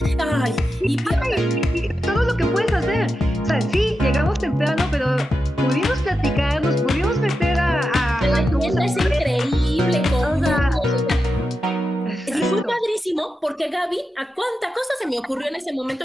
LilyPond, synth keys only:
\new Staff \with { instrumentName = "Synth keys" } { \time 4/4 \key ces \lydian \tempo 4 = 114 <aes des' f' bes'>4 r4 <aes des' f' des''>16 r16 <aes des' f' bes'>8. r8 <aes des' f' bes'>16~ | <aes des' f' bes'>16 r16 <aes des' f' bes'>8 r16 <aes des' f' bes'>8 r16 <aes des' f' bes'>8. r8. <aes des' f' ces''>8~ | <aes des' f' ces''>4 r4 <aes des' f' ces''>16 r16 <aes des' f' ces''>8. r8 <aes des' f' ces''>16~ | <aes des' f' ces''>16 r16 <aes des' f' ces''>8 r16 <aes des' f' ces''>8 r16 <aes des' f' ces''>8. r8. <fis b dis' ais'>8~ |
<fis b dis' ais'>4 r4 <fis b dis' ais'>16 r16 <fis b dis' ais'>8. r8 <fis b dis' des''>16~ | <fis b dis' des''>16 r16 <fis b dis' ais'>8 r16 <fis b dis' ais'>8 r16 <fis b dis' ais'>8. r8. <fis b dis' b'>8 | }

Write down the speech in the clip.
Ay, y, todo lo que puedes hacer. O sea, sí, llegamos temprano, pero pudimos platicar, nos pudimos meter a... a la tienda es increíble, comimos, o sea, y fue padrísimo, porque Gaby, ¿a cuánta cosa se me ocurrió en ese momento?